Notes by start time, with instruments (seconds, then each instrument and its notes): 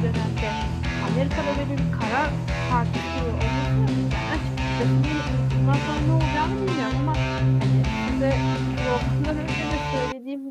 Already playing: picked electric bass E1, distorted electric guitar E2
0.14 picked electric bass E1, distorted electric guitar E2, snare, open hi-hat
0.38 picked electric bass D2, distorted electric guitar D3, kick, open hi-hat
0.61 picked electric bass E1, distorted electric guitar E2, kick, open hi-hat
0.84 picked electric bass E1, distorted electric guitar E2, kick, open hi-hat
0.97 snare
1.07 picked electric bass E1, distorted electric guitar E2, snare, open hi-hat
1.31 picked electric bass G1, distorted electric guitar G2, kick, open hi-hat
1.55 picked electric bass E1, distorted electric guitar E2, kick, open hi-hat
1.78 picked electric bass E1, distorted electric guitar E2, kick, open hi-hat
2.01 picked electric bass F#1, distorted electric guitar F#2, snare, open hi-hat
2.24 picked electric bass E1, distorted electric guitar E2, kick, open hi-hat
2.48 picked electric bass E1, distorted electric guitar E2, kick, open hi-hat
2.71 picked electric bass E1, distorted electric guitar E2, kick, open hi-hat
2.84 snare
2.94 picked electric bass E2, distorted electric guitar E3, snare, open hi-hat
3.18 picked electric bass E1, distorted electric guitar E2, kick, open hi-hat
3.41 picked electric bass C2, distorted electric guitar C3, kick, open hi-hat
3.64 picked electric bass C2, distorted electric guitar C3, kick, open hi-hat
3.87 picked electric bass C2, distorted electric guitar C3, snare, open hi-hat
4.11 picked electric bass A1, distorted electric guitar A2, kick, open hi-hat
4.34 picked electric bass C2, distorted electric guitar C3, kick, open hi-hat
4.58 picked electric bass C2, distorted electric guitar C3, kick, open hi-hat
4.71 snare
4.81 picked electric bass C2, distorted electric guitar C3, snare, open hi-hat
5.04 picked electric bass D2, distorted electric guitar D3, kick, open hi-hat
5.27 picked electric bass C2, distorted electric guitar C3, kick, open hi-hat
5.50 picked electric bass C2, distorted electric guitar C3, kick, open hi-hat
5.73 picked electric bass D2, distorted electric guitar D3, snare, open hi-hat
5.97 picked electric bass C2, distorted electric guitar C3, kick, open hi-hat
6.20 picked electric bass C2, distorted electric guitar C3, kick, open hi-hat
6.44 picked electric bass C2, distorted electric guitar C3, kick, open hi-hat
6.57 snare
6.67 picked electric bass C3, distorted electric guitar C4, snare, open hi-hat
6.91 picked electric bass C2, distorted electric guitar C3, kick, snare, open hi-hat
7.14 picked electric bass C2, distorted electric guitar C3, kick, open hi-hat
7.38 picked electric bass C2, distorted electric guitar C3, kick, open hi-hat
7.60 picked electric bass C2, distorted electric guitar C3, snare, open hi-hat
7.84 picked electric bass A1, distorted electric guitar A2, kick, open hi-hat
8.07 picked electric bass C2, distorted electric guitar C3, kick, open hi-hat
8.31 picked electric bass C2, distorted electric guitar C3, kick, open hi-hat
8.54 picked electric bass C2, distorted electric guitar C3, snare, open hi-hat
8.77 picked electric bass D2, distorted electric guitar D3, kick, snare, open hi-hat
9.01 picked electric bass C2, distorted electric guitar C3, kick, open hi-hat
9.25 picked electric bass C2, distorted electric guitar C3, kick, open hi-hat
9.48 picked electric bass D2, distorted electric guitar D3, snare, open hi-hat
9.71 picked electric bass D2, distorted electric guitar D3, kick, open hi-hat
9.95 snare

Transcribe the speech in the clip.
dönemde Amerika'da böyle bir karar tartışılıyor olması yani açıkçası beni üzdü. Bundan sonra ne olacağını bilmiyorum ama hani size programdan önce de söylediğim